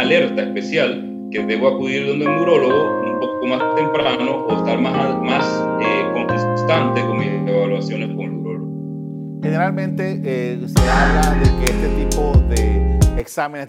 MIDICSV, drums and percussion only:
0, 0, Header, 1, 2, 480
1, 0, Start_track
1, 0, Key_signature, -4, "minor"
1, 0, Tempo, 895522
1, 14, Time_signature, 4, 2, 24, 8
1, 7074, End_track
2, 0, Start_track
2, 0, Title_t, "Drums"
2, 5773, Note_on_c, 9, 36, 114
2, 5773, Note_on_c, 9, 42, 74
2, 5773, Note_on_c, 9, 49, 87
2, 5826, Note_off_c, 9, 49, 0
2, 5827, Note_off_c, 9, 36, 0
2, 5827, Note_off_c, 9, 42, 0
2, 6019, Note_on_c, 9, 42, 68
2, 6073, Note_off_c, 9, 42, 0
2, 6133, Note_on_c, 9, 36, 82
2, 6186, Note_off_c, 9, 36, 0
2, 6254, Note_on_c, 9, 42, 65
2, 6256, Note_on_c, 9, 26, 113
2, 6308, Note_off_c, 9, 42, 0
2, 6310, Note_off_c, 9, 26, 0
2, 6494, Note_on_c, 9, 42, 73
2, 6548, Note_off_c, 9, 42, 0
2, 6615, Note_on_c, 9, 36, 94
2, 6669, Note_off_c, 9, 36, 0
2, 6735, Note_on_c, 9, 42, 57
2, 6789, Note_off_c, 9, 42, 0
2, 6976, Note_on_c, 9, 36, 104
2, 6979, Note_on_c, 9, 42, 63
2, 7029, Note_off_c, 9, 36, 0
2, 7033, Note_off_c, 9, 42, 0
2, 7074, End_track
0, 0, End_of_file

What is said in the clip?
alerta especial que debo acudir donde un neurólogo un poco más temprano o estar más, más eh, constante con mis evaluaciones con el neurólogo. Generalmente eh, se habla de que este tipo de exámenes